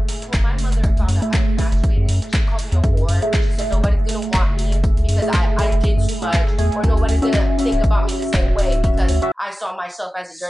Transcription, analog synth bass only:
0.34 0.93 F#1 loud
0.97 1.07 C#2 loud
1.09 1.20 F#2 loud
1.72 1.81 F#1 loud
1.97 2.07 F#2 medium
2.09 2.20 F#2 medium
2.72 2.82 E2 medium
2.84 3.04 F#2 loud
3.09 3.20 F#2 loud
3.72 3.82 F#1 medium
3.84 3.95 C#2 loud
4.34 4.93 F#1 loud
4.97 5.07 C#2 loud
5.09 5.20 F#2 loud
5.72 5.82 F#1 loud
5.97 6.07 F#2 loud
6.59 6.70 E2 loud
6.84 7.04 D2 loud
7.09 7.20 D2 loud
7.72 7.82 D1 medium
7.84 7.95 A1 loud
8.34 8.93 D1 loud
8.97 9.07 A1 loud
9.09 9.20 D2 loud

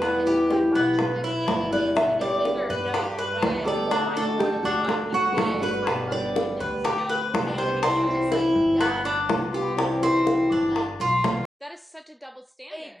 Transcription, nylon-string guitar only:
0.00 0.53 B4 loud
0.51 0.96 G4 medium
1.00 1.45 B4 medium
1.73 1.96 D5 medium
1.96 2.20 E5 medium
2.21 3.72 D5 medium
3.65 4.39 A4 loud
4.39 4.62 G4 medium
4.63 4.87 F#4 medium
4.87 5.11 A4 medium
5.12 5.32 F#4 medium
5.33 5.39 B4 medium
5.37 5.63 A4 medium
5.62 7.29 B4 medium

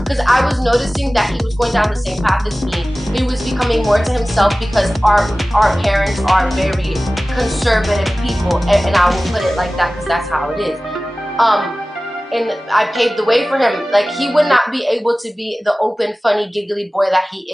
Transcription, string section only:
2.29 4.05 D#3 medium
2.29 4.05 G#3 medium
2.29 4.05 C4 medium
2.29 5.81 G#4 medium
4.06 5.82 F3 medium
4.06 5.82 A#3 medium
4.06 7.58 D4 medium
5.84 7.60 D#3 medium
5.84 7.60 C4 medium
5.84 9.36 G4 medium
7.62 9.38 F3 medium
7.62 9.38 A#3 medium
7.62 9.38 D#4 medium
9.40 12.92 D#3 medium
9.40 12.92 C4 medium
9.40 12.92 D4 medium
9.40 14.56 G4 medium
12.95 14.56 F3 medium
12.95 14.56 B3 medium
12.95 14.56 D4 medium

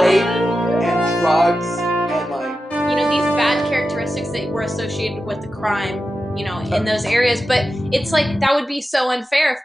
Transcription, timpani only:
2.71 2.78 G2 soft
2.79 2.85 G2 soft
2.87 2.93 G2 soft
2.94 3.00 G2 soft
3.09 3.15 G2 soft
3.16 3.23 G2 soft
3.24 3.31 G2 soft
3.32 3.39 G2 soft
3.40 3.46 G2 soft
3.47 3.54 G2 soft
3.55 3.61 G2 soft
3.62 3.68 G2 soft
3.69 3.76 G2 soft
3.77 3.84 G2 soft
3.85 3.92 G2 soft
3.93 3.98 G2 soft
4.00 4.06 G2 soft
4.08 4.14 G2 soft
4.15 4.21 G2 soft
4.22 4.29 G2 medium
4.30 4.36 G2 soft
4.37 4.43 G2 medium
4.45 4.51 G2 medium
4.52 4.59 G2 medium
4.60 4.66 G2 medium
4.67 4.73 G2 medium
4.75 4.81 G2 medium
4.83 4.90 G2 medium
4.91 4.97 G2 medium
4.98 5.04 G2 medium
5.06 5.12 G2 medium
5.13 5.21 G2 medium
5.22 5.28 G2 medium
5.29 5.36 G2 medium
5.37 5.44 G2 medium
5.45 5.51 G2 medium
5.52 5.60 G2 medium
5.61 5.67 G2 medium
5.68 5.74 G2 medium
5.75 5.83 G2 medium
5.84 5.89 G2 medium
5.90 5.97 G2 medium
5.98 6.06 G2 medium
6.07 6.13 G2 medium
6.14 6.20 G2 medium
6.21 6.28 G2 medium
6.30 6.37 G2 medium
6.38 6.45 G2 medium
6.46 6.52 G2 medium
6.54 6.61 G2 medium
6.62 6.68 G2 medium
6.69 6.77 G2 medium
6.78 6.84 G2 medium
6.85 6.91 G2 medium
6.93 6.99 G2 medium
7.00 7.07 G2 medium
7.08 7.15 G2 medium
7.16 7.22 G2 medium
7.23 7.30 G2 medium
7.31 7.39 G2 medium
7.40 7.46 G2 medium
7.48 7.53 G2 medium
7.54 7.61 G2 medium
7.62 7.69 G2 medium
7.70 7.77 G2 medium
7.78 7.85 G2 medium
7.86 7.93 G2 medium
7.94 8.01 G2 medium
8.02 8.09 G2 medium
8.10 8.17 G2 loud
8.18 8.24 G2 medium
8.25 8.32 G2 loud
8.33 8.40 G2 loud
8.41 8.47 G2 loud

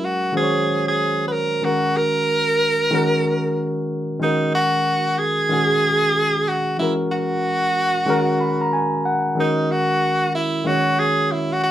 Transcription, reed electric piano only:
0.00 0.13 F#3 medium
0.00 0.14 G#3 medium
0.00 0.14 C#4 medium
0.00 0.15 F#4 medium
0.00 0.15 A#4 medium
0.32 1.42 D#3 medium
0.32 1.43 G#3 medium
0.32 1.44 C#4 medium
0.32 1.44 F#4 medium
0.37 0.44 C5 medium
0.43 1.48 C#5 medium
1.61 2.71 D#3 medium
1.61 2.72 G#3 medium
1.61 2.72 C#4 medium
1.61 2.73 F#4 medium
1.66 2.74 A#4 medium
2.91 4.01 D#3 medium
2.91 4.01 G#3 medium
2.91 4.02 C#4 medium
2.91 4.02 F#4 medium
2.91 4.03 A#4 medium
4.20 5.30 D#3 medium
4.20 5.30 G#3 medium
4.20 5.31 C#4 medium
4.20 5.31 F#4 medium
4.24 5.32 A#4 medium
5.50 6.59 D#3 medium
5.50 6.60 G#3 medium
5.50 6.60 C#4 medium
5.50 6.60 F#4 medium
5.50 6.61 G#4 medium
6.78 7.88 E3 medium
6.78 7.88 G#3 medium
6.78 7.89 C#4 medium
6.78 7.89 F#4 medium
6.82 7.90 A#4 medium
8.06 9.16 D#3 medium
8.06 9.17 G#3 medium
8.06 9.17 C#4 medium
8.06 9.18 F#4 medium
8.10 9.18 A#4 medium
8.40 8.59 B5 medium
8.61 8.72 A#5 medium
8.73 9.03 G#5 medium
9.05 9.35 F#5 medium
9.35 10.45 D#3 medium
9.35 10.46 G#3 medium
9.35 10.47 C#4 medium
9.35 10.47 F#4 medium
9.40 10.48 A#4 medium
10.64 11.70 D#3 medium
10.64 11.70 G#3 medium
10.64 11.70 C#4 medium
10.64 11.70 F#4 medium
10.68 11.70 C#5 medium

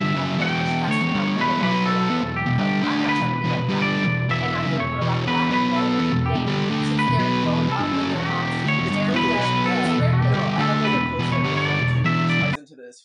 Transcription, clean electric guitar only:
0.00 0.41 E5 loud
0.42 0.91 G5 loud
0.91 1.40 C#5 medium
1.41 1.62 B4 loud
1.63 1.87 B4 medium
1.86 2.31 A4 loud
2.36 3.11 G4 medium
3.09 3.82 B4 medium
3.82 4.30 D5 loud
4.31 4.80 E5 medium
4.80 5.24 C#5 medium
5.28 5.50 B4 medium
5.53 5.77 B4 loud
5.76 6.25 A4 loud
6.26 6.93 G4 medium
6.99 7.72 B4 medium
7.72 8.19 A4 medium
8.20 8.87 G4 medium
8.68 9.16 C#5 medium
9.16 9.40 B4 loud
9.42 9.63 B4 medium
9.66 9.87 A4 loud
9.89 10.13 A4 medium
10.13 10.52 G4 medium
10.53 10.59 G4 medium
10.61 10.85 A4 medium
10.85 11.32 B4 loud
11.32 11.57 C#5 medium
11.57 11.94 D5 loud
11.94 12.05 C#5 loud
12.06 12.29 E5 loud
12.30 12.53 D5 loud

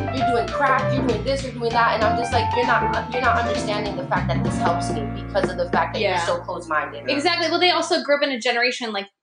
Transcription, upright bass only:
0.00 0.16 G1 medium
0.17 0.47 A#1 medium
0.47 0.77 D2 medium
0.78 0.95 C2 medium
0.96 muted upright bass stroke soft
1.07 1.38 A#1 medium
1.39 1.69 D2 medium
1.70 2.00 E2 medium
2.00 2.18 F2 medium
2.19 muted upright bass stroke soft
2.31 2.49 G2 medium
2.49 muted upright bass stroke soft
2.62 2.92 D2 medium
2.93 3.23 E2 medium
3.23 3.53 F2 medium
3.54 3.84 E2 medium
3.84 4.14 D2 medium
4.15 4.45 C2 medium
4.46 7.90 A#1 medium

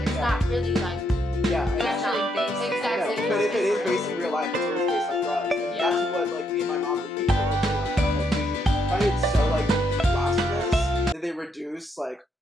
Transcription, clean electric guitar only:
1.81 2.14 G5 loud
2.15 2.37 D5 loud
2.37 2.49 E5 loud
2.49 2.71 D5 loud
2.72 2.82 B4 loud
2.83 3.06 B4 medium
3.06 3.17 A4 medium
3.18 4.01 B4 loud
4.01 4.39 A4 loud
4.55 4.87 C5 loud
4.88 5.11 G5 loud
5.11 5.53 F5 loud
5.51 5.78 D5 loud
5.80 5.91 E5 loud
5.91 6.23 F5 medium
7.30 8.00 G5 loud
7.98 8.63 D5 loud
8.66 9.88 G5 loud
10.00 10.04 E5 medium
10.05 10.69 F5 loud
10.73 11.12 F5 loud

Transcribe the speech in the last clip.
It's Yeah. not really like yeah, I know. It's actually not- based I exactly. know, but if it is based is on based in real life, it's always based on drugs, and Yeah. that's what like me and my mom we can agree on that. Like we find it so like blasphemous that they reduce like